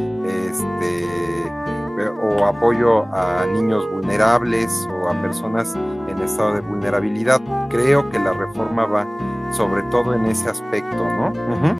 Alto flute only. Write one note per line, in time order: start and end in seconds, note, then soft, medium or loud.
0.16 0.61 F#4 medium
0.59 1.01 F4 medium
1.01 1.47 F4 medium
1.45 1.89 D4 medium
1.88 2.18 F4 medium
2.16 2.52 D4 medium
2.52 2.97 D4 medium
2.96 3.17 C4 medium
3.18 3.61 F4 medium
3.60 4.03 G#4 medium
4.03 4.43 F4 medium
4.47 4.91 F4 medium
4.89 5.34 D4 medium
5.32 5.62 F4 medium
5.60 5.95 E4 medium
5.96 6.40 E4 medium
6.39 6.60 D4 medium
6.61 7.00 F#4 medium
7.47 7.67 G4 medium
7.69 8.08 G#4 medium
8.12 8.51 F4 loud
8.56 8.75 D#4 medium
8.76 9.00 D#4 medium
8.99 10.51 F4 medium
10.50 10.94 F#4 medium
10.92 11.34 F4 loud
11.36 11.78 F4 medium